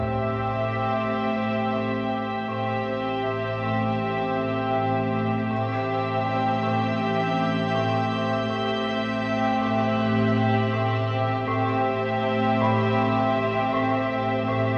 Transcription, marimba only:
0.23 A3
0.61 A2
0.98 A2
1.36 A2
1.73 A2
2.11 A2
2.48 A2
2.86 A2
3.25 A3
3.63 A2
4.39 A2
4.76 A2
5.14 A2
5.51 A2
5.88 A2
6.25 A3
6.63 A2
7.01 A2
7.38 A2
7.75 A2
8.12 A2
8.50 A2
8.87 A2
9.25 A3
9.62 A2
9.99 A2
10.37 A2
10.73 A2
11.10 A2
11.48 A2
12.24 A3
12.61 A2
12.99 A2
13.36 A2
13.73 A2
14.11 A2
14.48 A2

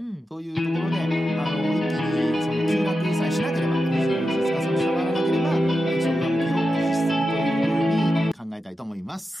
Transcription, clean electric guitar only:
0.57 E3
0.75 B3
0.92 B4
1.11 D#4
1.28 G#3
1.46 B4
1.64 D#4
1.81 B3
1.98 E3
2.16 B3
2.34 B4
2.52 D#4
2.69 G#3
2.87 B4
3.04 D#4
3.22 B3
3.40 E3
3.57 C4
3.75 B4
3.92 E4
4.09 G3
4.28 B4
4.45 E4
4.62 C4
4.80 E3
4.98 C4
5.15 B4
5.33 E4
5.51 G3
5.69 B4
5.86 E4
6.04 C4
6.22 E3
6.40 C#4
6.57 A4
6.75 E4
7.10 A4
7.28 E4
7.46 C#4
7.63 E3
7.80 C#4
7.98 A4
8.15 E4

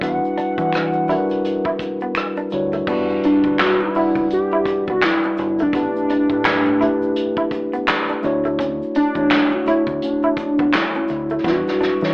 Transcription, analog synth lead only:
0.03 F#5
3.25 D4
3.61 F#4
3.83 E4
4.33 G4
4.90 F#4
5.05 E4
5.62 D4
8.97 D4
9.53 F#4
9.68 E4
10.03 D4
10.75 E4
11.47 F#4

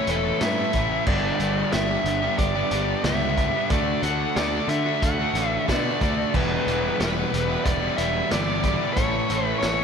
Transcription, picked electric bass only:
0.08 E1
0.41 G2
0.74 A1
1.07 G1
1.40 G1
1.73 G1
2.04 G1
2.39 G1
2.71 G1
3.04 C#2
3.71 D2
4.03 D2
4.36 D2
4.68 D3
5.03 D2
5.34 A1
5.69 B2
6.01 D2
6.35 E1
6.67 E1
7.00 E1
7.34 E1
7.66 E1
7.99 E1
8.32 G1
8.97 A1
9.30 A1
9.63 A1

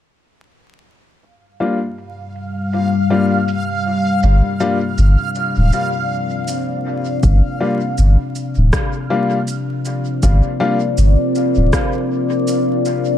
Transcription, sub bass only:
4.23 G1
4.98 G1
5.57 D1
7.23 G1
7.98 G1
8.57 D1
10.23 G1
10.98 G1
11.56 D1

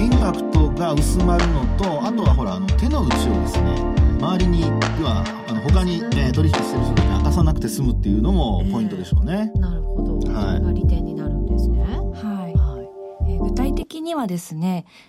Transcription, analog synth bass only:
0.55 D1
0.98 G1
1.20 A1
1.63 F1
2.69 D1
3.55 D1
3.97 D1
4.40 G1
4.62 A1
5.05 F1
6.12 D2
6.34 F1
6.77 D1
7.41 D#1
7.84 G1
8.06 A#1
8.49 G1
9.55 D#1
10.41 D#1
10.84 D#1
11.26 G1
11.49 A#1
11.92 G1
13.20 D#1

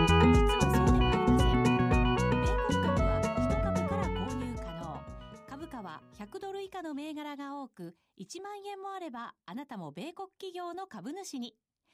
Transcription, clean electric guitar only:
0.09 B4
0.24 G#4
0.49 B4
0.75 C#5
1.01 B4
1.13 A4
1.40 B4
1.54 A4
1.66 B4
1.79 C#5
1.92 D#5
2.05 B4
2.17 C#5
2.32 D#5
2.58 C#5
2.71 B4
2.98 A4
3.25 C#5
3.51 A4
3.63 muted clean electric guitar stroke
3.76 A4
4.03 A4
4.16 B4
4.29 C#5
4.40 A4
4.68 B4
4.95 C#5
5.21 B4
5.34 A4
5.60 B4
5.75 A4
5.87 B4
6.02 C#5
6.14 D#5
6.27 B4
6.39 C#5
6.53 D#5
6.79 C#5
6.92 B4

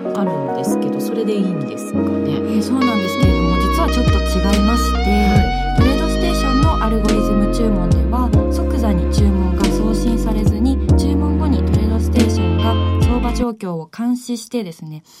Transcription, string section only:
Already playing: D#3 F#3 A#3 C#4 C#5
0.67 C#3 G#3 B3 D#5
1.95 E3 F#3 C#4 G#4 A#4
3.22 B3 D#4 A#4
5.78 G#3 C4 F#4
7.05 A3 D#4 F4
8.32 C#3 G#3 F4 C5
9.61 G3 B3
10.89 D#3 F#3 A#3 C#4 F4
12.16 F3 A3 D#4

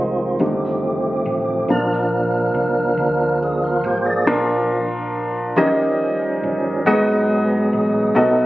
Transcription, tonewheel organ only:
Already playing: D#3 F3 C4 F4
0.39 F3 A3 C4 G4
1.70 F3 A#3 D4 A#4
3.43 D4 G#4
3.62 F4 A#4
3.85 G4 C5
4.05 G#4 D5
4.27 F3 A#3 D4
5.56 F3 G3 C#4
6.86 F#3 G#3 B3 D#4 F#4
6.94 G#4
8.17 F#3 A3 B3 D#4 A4

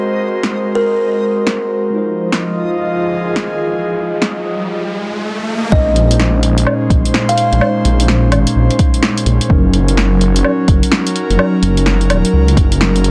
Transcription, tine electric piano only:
Already playing: G#3 C4 F#4 A#4
1.90 G#3 D#4
1.95 F4 C5
5.70 G#3 C#4 D#4
5.74 C5
6.09 G#3 C#4 D#4 C5
7.60 G#3 C#4 D#4 C5
7.98 G#3 C#4 D#4
8.02 C5
9.48 F#3 C#4 D#4
9.52 A#4
9.87 F#3 C#4 D#4 A#4
11.37 F#3 C#4 D#4
11.41 A#4
11.75 F#3 C#4 D#4
11.80 A#4

